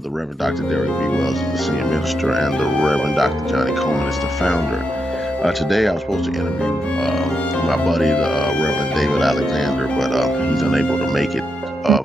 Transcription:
0.39 grand piano F2, violin G#4
0.63 grand piano C4, violin A#4
0.87 grand piano F4 G#4, violin C5
1.12 grand piano F2, violin C#5
1.35 grand piano C#4, violin D#5
1.59 grand piano G4 A#4, violin F5
1.81 grand piano E2, violin C5
2.04 grand piano C4, violin E5
2.27 grand piano C5, violin E5
2.52 grand piano G4, violin G5
2.58 violin G#5
2.65 violin G5
2.76 grand piano G5
2.99 grand piano C5
3.22 grand piano D#2, violin A4
3.44 grand piano C4, violin A#4
3.68 grand piano F4 C5, violin C5
3.91 grand piano C#2, violin C#5
4.16 grand piano C#4
4.40 grand piano F4 A#4, violin F5
4.65 grand piano C2, violin E5
4.89 grand piano C4
5.14 grand piano C5
5.38 grand piano G4
5.62 grand piano G5
5.87 grand piano C5
6.12 grand piano F2, violin G#4
6.36 grand piano C4, violin A#4
6.60 grand piano G#4 C5, violin C5
6.84 grand piano F2, violin C#5
7.07 grand piano C#4, violin D#5
7.31 grand piano G4 A#4, violin F5
7.54 grand piano E2, violin C5
7.78 grand piano C4, violin E5
8.00 grand piano C5, violin E5
8.23 grand piano G4, violin G5
8.46 grand piano G5
8.70 grand piano C5
8.93 grand piano D#2, violin C5
9.17 grand piano C4, violin C#5
9.41 grand piano F4 A4, violin D#5
9.65 grand piano C2, violin E5
9.89 grand piano C4, violin G5
10.14 grand piano G4 C5, violin E5
10.38 grand piano F2, violin F5
10.64 grand piano C4
10.89 grand piano C5
11.14 grand piano G#4
11.38 grand piano G#5
11.63 grand piano C5
11.88 grand piano F2, cello G#3, violin C5

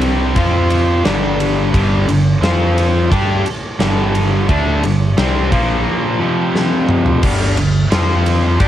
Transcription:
Already playing: picked electric bass C2, distorted electric guitar C3 G3 C4
0.01 ride
0.36 picked electric bass F2, distorted electric guitar F3 C4 F4, kick, ride
0.70 ride
1.04 picked electric bass G1, distorted electric guitar G2 D3 G3, snare, ride
1.40 ride
1.73 picked electric bass G1, distorted electric guitar G2 D3 G3, kick, ride
2.08 picked electric bass G1, distorted electric guitar G2 D3, ride
2.42 picked electric bass F2, distorted electric guitar F3 C4 F4, snare, ride
2.78 ride
3.10 picked electric bass G2, distorted electric guitar G3 D4 G4, kick, ride
3.46 ride
3.80 picked electric bass G1, distorted electric guitar G2 D3 G3, snare, ride
4.15 ride
4.49 picked electric bass D2, distorted electric guitar D3 A3 D4, kick, ride
4.83 picked electric bass G1, distorted electric guitar G2 D3, ride
5.17 picked electric bass C2, distorted electric guitar C3 G3 C4, snare, ride
5.51 picked electric bass A#1, distorted electric guitar A#2 F3 A#3, kick, ride
6.20 distorted electric guitar F2 C3 F3
6.55 snare
6.89 mid tom
7.06 floor tom
7.23 picked electric bass G1, distorted electric guitar G2 D3 G3, kick, crash
7.41 snare
7.57 picked electric bass G1, distorted electric guitar G2 D3, ride
7.91 picked electric bass F2, distorted electric guitar F3 C4 F4, snare, ride
8.26 ride
8.59 picked electric bass G2, distorted electric guitar G3 D4 G4, kick, ride

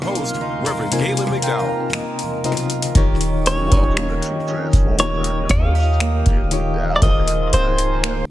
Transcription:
Already playing: fm electric piano C3 C4 D#4 F4 A#4, steel-string acoustic guitar C3 A#3 D#4 F4, clean electric guitar A#4, analog synth pad A#4 F5 G#5 C6
0.15 closed hi-hat
0.41 steel-string acoustic guitar D#4, fm electric piano C6
0.66 fm electric piano A#5, closed hi-hat
0.92 fm electric piano C3 C4 D#4 F4 A#4 G#5, steel-string acoustic guitar A#3, analog synth pad A#5, closed hi-hat
1.17 closed hi-hat
1.42 steel-string acoustic guitar F4, fm electric piano G5, closed hi-hat
1.69 fm electric piano F5
1.93 steel-string acoustic guitar A#3, fm electric piano D#5, finger snap, closed hi-hat
2.19 closed hi-hat
2.44 fm electric piano C3 C4 D#4 F4 A#4 D#5, steel-string acoustic guitar F4, closed hi-hat
2.57 closed hi-hat
2.70 closed hi-hat
2.82 closed hi-hat
2.95 808-style bass D#1, fm electric piano D#3 D#4 F4 G4 C#5, steel-string acoustic guitar D#3 G4, analog synth pad D#5 G5 C#6, kick, closed hi-hat
3.21 closed hi-hat
3.46 steel-string acoustic guitar C#4, clean electric guitar C#5, closed hi-hat
3.72 808-style bass D#1, kick, closed hi-hat
3.97 steel-string acoustic guitar A#3, finger snap, closed hi-hat
4.22 closed hi-hat
4.48 steel-string acoustic guitar C#4
4.73 808-style bass D#1, kick, closed hi-hat
4.98 fm electric piano D#3 D#4 F4 G4 C#5, steel-string acoustic guitar A#3, clean electric guitar C#5, analog synth pad D#6, closed hi-hat
5.24 closed hi-hat
5.49 808-style bass D#2, steel-string acoustic guitar F4, clean electric guitar F5, kick, closed hi-hat
5.75 steel-string acoustic guitar G4
6.00 steel-string acoustic guitar A#3, finger snap, closed hi-hat
6.26 808-style bass D#1, kick, closed hi-hat
6.51 fm electric piano D#3 D#4 F4 G4 C#5, steel-string acoustic guitar G4, closed hi-hat
6.96 clean electric guitar D5
7.02 808-style bass D#1, fm electric piano D#3 D#4 F4 G#4 A#4 C5, steel-string acoustic guitar D#3 F4, clean electric guitar D#5, analog synth pad F5 G#5 C6, kick, closed hi-hat
7.28 closed hi-hat
7.53 808-style bass C#1, steel-string acoustic guitar C4, clean electric guitar C5, closed hi-hat
7.78 closed hi-hat
8.04 steel-string acoustic guitar A#3, finger snap, closed hi-hat

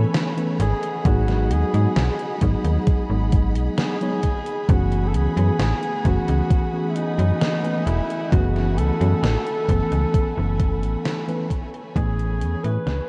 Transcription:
Already playing: tine electric piano E3 A3 B3 C#4 A4, string section A3 C#5 G#5 B5, alto saxophone A4
0.14 snare, closed hi-hat
0.37 tine electric piano E3 A3 B3 C#4 B4, closed hi-hat
0.59 fm bass G#1, string section G#4 D#5 F#5, alto saxophone G#4, closed hi-hat
0.83 closed hi-hat
1.05 fm bass G#1, tine electric piano F#3 G#3 B3 D#4 G#4, alto saxophone F#4, kick, closed hi-hat
1.28 snare, closed hi-hat
1.50 fm bass D#2, alto saxophone G#4, closed hi-hat
1.73 fm bass G#2, tine electric piano F#3 G#3 B3 D#4 G#4, closed hi-hat
1.96 fm bass B1, snare, closed hi-hat
2.19 closed hi-hat
2.41 fm bass G#1, tine electric piano F#3 G#3 B3 D#4 G#4, kick, closed hi-hat
2.64 fm bass D#2, closed hi-hat
2.87 kick, closed hi-hat
3.10 fm bass G#1, tine electric piano F#3 G#3 B3 D#4 G#4
3.32 kick, closed hi-hat
3.55 fm bass B1, closed hi-hat
3.78 alto saxophone G#4, snare, closed hi-hat
4.01 tine electric piano F#3 G#3 B3 D#4 C#5, closed hi-hat
4.23 kick, closed hi-hat
4.46 closed hi-hat
4.68 fm bass F#1, tine electric piano E3 A3 B3 C#4 G#4, string section A3 F#5 G#5, alto saxophone F#4, kick, closed hi-hat
4.92 closed hi-hat
5.07 alto saxophone A4
5.14 fm bass C#2, alto saxophone G#4, closed hi-hat
5.37 fm bass F#2, tine electric piano E3 A3 B3 C#4 G#4, closed hi-hat
5.59 fm bass A1, snare, closed hi-hat
5.83 closed hi-hat
6.05 fm bass F#1, tine electric piano E3 A3 B3 C#4 G#4, alto saxophone F#4, kick, closed hi-hat
6.28 fm bass C#2, closed hi-hat
6.51 kick, closed hi-hat
6.73 tine electric piano E3 A3 B3 C#4 G#4
6.90 alto saxophone E4
6.96 alto saxophone D#4, closed hi-hat
7.19 fm bass F#2, closed hi-hat
7.42 snare, closed hi-hat
7.63 tine electric piano E3 A3 B3 C#4 B4, closed hi-hat
7.86 fm bass E1, alto saxophone E4, closed hi-hat
8.10 closed hi-hat
8.32 fm bass F#1, tine electric piano E3 A3 B3 C#4 G#4, alto saxophone F#4, kick, closed hi-hat
8.56 snare, closed hi-hat
8.77 fm bass C#2, alto saxophone A4, closed hi-hat
9.01 fm bass F#2, tine electric piano E3 A3 B3 C#4 G#4, closed hi-hat
9.23 fm bass A1, snare, closed hi-hat
9.47 closed hi-hat
9.68 fm bass F#1, tine electric piano E3 A3 B3 C#4 A4, kick, closed hi-hat
9.92 fm bass C#2, closed hi-hat
10.14 kick, closed hi-hat
10.37 fm bass F#1, tine electric piano E3 A3 B3 C#4 A4
10.60 kick, closed hi-hat
10.82 fm bass A1, closed hi-hat
11.05 snare, closed hi-hat
11.27 tine electric piano E3 A3 B3 C#4 B4, closed hi-hat
11.50 string section C#5, kick, closed hi-hat
11.74 closed hi-hat
11.95 fm bass A1, tine electric piano E3 A3 B3 C#4 G#4, alto saxophone G#4, kick, closed hi-hat
12.19 closed hi-hat
12.41 fm bass E2, closed hi-hat
12.63 fm bass A2, tine electric piano E3 A3 B3 C#4 G#4, alto saxophone B4, closed hi-hat
12.86 fm bass C#2, snare, closed hi-hat

